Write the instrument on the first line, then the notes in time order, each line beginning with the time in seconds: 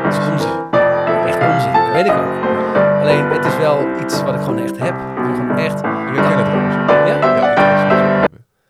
upright piano
Already playing: C5
0.05 G1 G2
0.39 E3 C4 A#4
0.73 F1 F2 D5
1.07 F3 C4 A4 E5
1.41 C2 C3 F5
1.74 F3 C4 A4 A5
1.94 F5
2.08 F#1 F#2 D#5
2.43 A3 C4 F#4 C5
2.75 G1 G2 D5
3.10 G3 B3 F4 B4
3.31 B4
3.45 C2 C3 C5
3.79 G3 C4 E4
4.13 G1 G2
4.48 G3 C4 E4
4.81 C2 C3
5.17 B1 B2
5.50 G1 G2
5.84 A1 A2
6.18 G1 G2
6.53 G3 B3 G4
6.88 D2 D3 B4 D5
7.22 G3 B3 G4 C5 E5
7.42 D5 F#5
7.56 G1 G2 D5 G5
7.90 G3 B3 G4 C5 E5
8.23 D2 D3 B4 D5